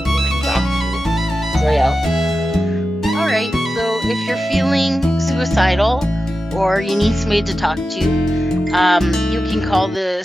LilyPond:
<<
  \new Staff \with { instrumentName = "Violin" } { \time 4/4 \key a \major \tempo 4 = 121 cis'''16 e'''16 cis'''16 e'''16 b''16 cis'''16 b''16 cis'''16 a''16 b''16 a''16 b''16 fis''16 a''16 fis''8 | e''4 r4 b''16 cis'''16 e'''16 r16 cis'''16 b''8.~ | b''8 e''4 r2 r8 | r1 |
r1 | }
  \new Staff \with { instrumentName = "Steel-string acoustic guitar" } { \clef bass \time 4/4 \key a \major << { e'8 b16 cis'4~ cis'16 e'8 cis'4. | <e gis b gis'>8 b4. gis'8 b4. | r8 cis'4. e'8 cis'4. | cis'8 e'4 b16 cis'16 a4. e'8 |
<f a ees' f'>8 f'4 ees'8 g16 a4.~ a16 | } \\ { a,4 e4 e,4 e4 | e,4 e4 b,4 e4 | a,4 e4 e,4 e4 | a,4 e4 e,4 e4 |
f,4 f4 c4 g,8 a,8 | } >> }
  \new Staff \with { instrumentName = "Fingered electric bass" } { \clef bass \time 4/4 \key a \major cis,4 b,,4 a,,4 cis,4 | e,4 fis,4 gis,4 b,8 r8 | a,4 fis,4 e,4 cis,4 | a,,2 e,,2 |
f,,2 c,2 | }
>>